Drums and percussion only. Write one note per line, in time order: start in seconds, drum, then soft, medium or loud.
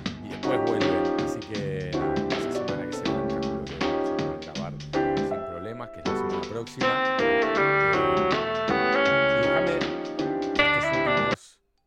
0.06 kick loud
0.06 closed hi-hat medium
0.06 maracas medium
0.30 snare soft
0.30 maracas soft
0.43 closed hi-hat medium
0.43 maracas soft
0.67 closed hi-hat soft
0.67 maracas soft
0.81 snare loud
0.81 closed hi-hat medium
0.81 maracas medium
1.05 closed hi-hat soft
1.05 maracas soft
1.19 kick medium
1.19 closed hi-hat medium
1.19 low conga medium
1.19 maracas soft
1.42 closed hi-hat medium
1.42 maracas soft
1.55 closed hi-hat medium
1.55 high conga medium
1.55 maracas medium
1.80 maracas soft
1.93 closed hi-hat medium
1.93 maracas soft
2.16 kick medium
2.16 closed hi-hat medium
2.16 high conga medium
2.16 maracas soft
2.30 snare loud
2.30 closed hi-hat loud
2.30 maracas medium
2.55 closed hi-hat soft
2.55 maracas soft
2.68 kick medium
2.68 closed hi-hat medium
2.68 low conga medium
2.68 maracas medium
2.92 closed hi-hat soft
2.92 maracas soft
3.05 kick loud
3.05 closed hi-hat loud
3.05 maracas medium
3.30 closed hi-hat soft
3.30 maracas soft
3.43 closed hi-hat medium
3.43 high conga soft
3.43 maracas soft
3.67 snare soft
3.67 closed hi-hat soft
3.67 maracas soft
3.81 snare loud
3.81 closed hi-hat medium
3.81 maracas medium
4.06 maracas soft
4.19 kick loud
4.19 closed hi-hat medium
4.19 low conga medium
4.19 maracas soft
4.42 closed hi-hat medium
4.42 maracas soft
4.55 closed hi-hat medium
4.55 high conga medium
4.55 maracas medium
4.80 closed hi-hat soft
4.80 maracas soft
4.93 closed hi-hat medium
4.93 maracas soft
5.17 kick medium
5.17 closed hi-hat medium
5.17 high conga medium
5.17 maracas soft
6.05 kick loud
6.05 closed hi-hat medium
6.05 maracas medium
6.29 snare soft
6.29 maracas soft
6.43 closed hi-hat medium
6.43 maracas soft
6.67 closed hi-hat soft
6.67 maracas soft
6.80 snare medium
6.80 closed hi-hat medium
6.80 maracas medium
7.05 closed hi-hat soft
7.05 maracas soft
7.19 kick medium
7.19 closed hi-hat medium
7.19 low conga medium
7.19 maracas soft
7.41 closed hi-hat medium
7.41 maracas soft
7.55 closed hi-hat medium
7.55 maracas medium
7.80 maracas soft
7.93 closed hi-hat medium
7.93 maracas soft
8.17 kick medium
8.17 closed hi-hat soft
8.17 high conga medium
8.17 maracas soft
8.31 snare loud
8.31 closed hi-hat medium
8.31 maracas medium
8.55 closed hi-hat soft
8.55 maracas soft
8.68 kick medium
8.68 closed hi-hat medium
8.68 high conga medium
8.68 low conga medium
8.68 maracas soft
8.92 closed hi-hat medium
8.92 maracas soft
9.05 kick loud
9.05 closed hi-hat loud
9.05 maracas medium
9.30 maracas soft
9.43 closed hi-hat medium
9.43 maracas soft
9.67 snare soft
9.67 closed hi-hat soft
9.67 maracas soft
9.81 snare loud
9.81 closed hi-hat medium
9.81 maracas medium
10.05 closed hi-hat soft
10.05 maracas soft
10.19 closed hi-hat medium
10.19 low conga medium
10.19 maracas soft
10.42 closed hi-hat medium
10.42 maracas soft
10.55 closed hi-hat medium
10.55 maracas medium
10.81 maracas soft
10.93 closed hi-hat medium
10.93 maracas soft
11.17 kick medium
11.17 closed hi-hat medium
11.17 high conga medium
11.17 maracas soft
11.31 closed hi-hat medium